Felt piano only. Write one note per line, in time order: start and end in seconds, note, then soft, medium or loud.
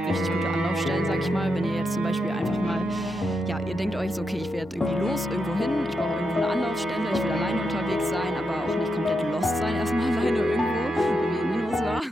0.00 0.10 D#3 soft
0.09 2.38 F#2 soft
0.85 2.42 C#3 soft
2.42 4.77 B1 soft
3.21 4.81 F#2 soft
4.41 4.78 A#4 soft
4.81 5.57 C#2 soft
4.81 5.93 C#5 medium
5.59 6.32 G#3 soft
5.59 6.33 E4 soft
5.59 5.96 E5 soft
5.98 6.34 E5 medium
6.36 7.09 G#3 soft
6.36 7.10 E4 soft
6.36 7.09 D#5 medium
7.12 7.88 C#2 soft
7.12 8.62 C#5 medium
7.90 8.62 G#3 soft
7.90 8.63 E4 soft
7.90 8.63 D#5 soft
8.67 9.40 G#3 soft
8.67 9.40 E4 soft
8.67 9.04 D#5 soft
9.05 9.41 D#5 medium
9.43 10.18 E2 soft
9.43 10.54 F#5 medium
10.21 10.93 G#3 soft
10.21 10.93 F#4 soft
10.21 10.93 B4 soft
10.59 10.94 A5 medium
10.96 11.69 G#3 soft
10.96 11.69 F#4 soft
10.96 11.69 B4 soft
10.96 11.69 G#5 medium
11.73 12.00 D#2 medium
11.73 12.00 F#5 medium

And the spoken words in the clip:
richtig gute Anlaufstellen, sag ich mal. Wenn ihr jetzt zum Beispiel einfach mal, ja, ihr denkt euch so, okay, ich werde irgendwie los, irgendwo hin, ich brauche irgendwo eine Anlaufstelle, ich will alleine unterwegs sein, aber auch nicht komplett lost sein, erstmal alleine irgendwo, so wie Nino es war.